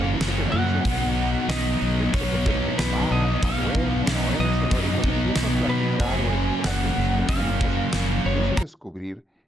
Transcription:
0.00 0.14 F#1 medium
0.00 0.20 F#2 medium
0.00 0.20 C#3 medium
0.00 0.21 F#3 medium
0.00 0.21 A#3 medium
0.00 0.21 C#4 medium
0.00 0.15 F5 medium
0.20 0.45 F#1 medium
0.20 0.83 C#3 medium
0.20 0.85 F#3 medium
0.20 0.84 A#3 medium
0.20 0.84 C#4 medium
0.20 snare loud
0.20 open hi-hat soft
0.52 0.78 F#2 medium
0.52 1.49 F#5 medium
0.85 1.35 B1 medium
0.85 1.48 B2 medium
0.85 1.49 F#3 medium
0.85 1.50 B3 medium
0.85 1.50 D#4 medium
0.85 kick loud
0.85 open hi-hat soft
1.48 1.74 B1 medium
1.48 2.11 B2 medium
1.48 2.13 F#3 medium
1.48 2.12 B3 medium
1.48 2.13 D#4 medium
1.48 2.16 D#5 medium
1.48 snare loud
1.48 open hi-hat medium
1.82 2.07 B1 medium
2.13 2.64 B1 medium
2.13 2.77 B2 medium
2.13 2.48 F#3 medium
2.13 2.45 B3 medium
2.13 2.44 D#4 medium
2.13 2.78 C#5 medium
2.13 kick loud
2.13 open hi-hat soft
2.46 2.79 F#3 medium
2.46 2.79 B3 medium
2.46 2.79 D#4 medium
2.46 kick medium
2.78 3.03 B1 medium
2.78 3.41 B2 medium
2.78 3.43 F#3 medium
2.78 3.43 B3 medium
2.78 3.44 D#4 medium
2.78 3.11 B4 medium
2.78 snare loud
2.78 open hi-hat medium
3.11 3.36 B1 medium
3.11 3.44 D#5 medium
3.42 3.67 B1 medium
3.42 4.05 B2 medium
3.42 4.07 F#3 medium
3.42 4.07 B3 medium
3.42 4.07 D#4 medium
3.42 4.13 F5 medium
3.42 kick loud
3.42 open hi-hat medium
3.75 4.00 B1 medium
3.75 kick medium
4.06 4.32 B1 medium
4.06 4.69 B2 medium
4.06 4.70 F#3 medium
4.06 4.71 B3 medium
4.06 4.71 D#4 medium
4.06 snare loud
4.06 open hi-hat medium
4.13 4.40 D#5 medium
4.39 4.64 B1 medium
4.39 5.72 D#5 medium
4.70 4.96 F#2 medium
4.70 5.34 B2 medium
4.70 5.04 F#3 medium
4.70 5.02 B3 medium
4.70 5.01 D#4 loud
4.70 kick loud
4.70 open hi-hat soft
5.02 5.29 B1 medium
5.02 5.35 F#3 medium
5.02 5.35 B3 medium
5.02 5.35 D#4 medium
5.02 kick medium
5.35 5.61 B1 medium
5.35 5.98 B2 medium
5.35 6.01 F#3 medium
5.35 5.98 B3 medium
5.35 5.98 D#4 medium
5.35 snare loud
5.35 open hi-hat soft
5.67 5.92 B2 medium
5.67 6.02 B4 medium
6.00 6.50 F#1 medium
6.00 7.27 F#2 medium
6.00 6.62 C#3 medium
6.00 6.64 F#3 medium
6.00 6.65 A#3 medium
6.00 6.65 C#4 medium
6.00 6.67 G#5 loud
6.00 kick loud
6.00 open hi-hat soft
6.64 6.89 F#1 medium
6.64 7.27 C#3 medium
6.64 7.28 F#3 medium
6.64 7.28 A#3 medium
6.64 7.29 C#4 medium
6.64 7.28 F#5 medium
6.64 snare loud
6.64 open hi-hat medium
6.97 7.22 F#1 medium
7.27 7.79 F#1 medium
7.27 7.92 F#2 medium
7.27 7.92 C#3 medium
7.27 7.61 F#3 medium
7.27 7.60 A#3 medium
7.27 7.60 C#4 medium
7.27 8.21 F5 medium
7.27 kick medium
7.27 open hi-hat soft
7.60 7.92 F#3 medium
7.60 7.93 A#3 medium
7.60 7.94 C#4 medium
7.60 kick medium
7.93 8.18 F#1 medium
7.93 8.56 C#3 medium
7.93 8.57 F#3 medium
7.93 8.58 A#3 medium
7.93 8.58 C#4 medium
7.93 snare loud
7.93 open hi-hat medium
8.25 8.50 F#1 medium
8.25 8.59 C#5 medium
8.57 8.63 F#1 medium
8.57 8.63 F#2 medium
8.57 8.63 C#3 medium
8.57 8.63 F#3 medium
8.57 8.63 A#3 medium
8.57 8.63 C#4 medium
8.57 8.63 A#5 loud
8.57 kick loud
8.57 open hi-hat medium

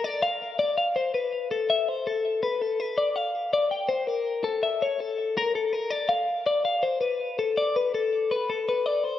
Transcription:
0.04 0.23 D5 medium
0.23 0.59 F5 loud
0.59 0.77 D5 medium
0.78 0.96 F5 medium
0.96 1.14 C5 medium
1.14 1.51 B4 medium
1.51 1.70 A4 medium
1.70 1.89 E5 loud
1.89 2.07 C5 medium
2.07 2.42 A4 medium
2.43 2.62 B4 medium
2.62 2.80 A4 medium
2.80 2.98 B4 medium
2.98 3.16 D5 medium
3.16 3.53 F5 medium
3.53 3.71 D5 medium
3.71 3.90 G5 medium
3.89 4.07 C5 medium
4.07 4.45 A#4 medium
4.44 4.63 A4 medium
4.63 4.82 E5 medium
4.82 5.00 C#5 medium
5.00 5.37 A4 medium
5.37 5.55 A#4 loud
5.55 5.73 A4 medium
5.73 5.91 A#4 medium
5.91 6.10 D5 medium
6.09 6.46 F5 medium
6.47 6.64 D5 medium
6.65 6.83 F5 medium
6.83 7.00 C5 medium
7.01 7.38 B4 medium
7.39 7.57 A4 medium
7.57 7.76 D5 loud
7.76 7.94 B4 medium
7.94 8.31 A4 medium
8.31 8.49 B4 medium
8.50 8.68 A4 medium
8.69 8.86 B4 medium
8.86 9.04 D5 medium
9.04 9.18 C5 medium

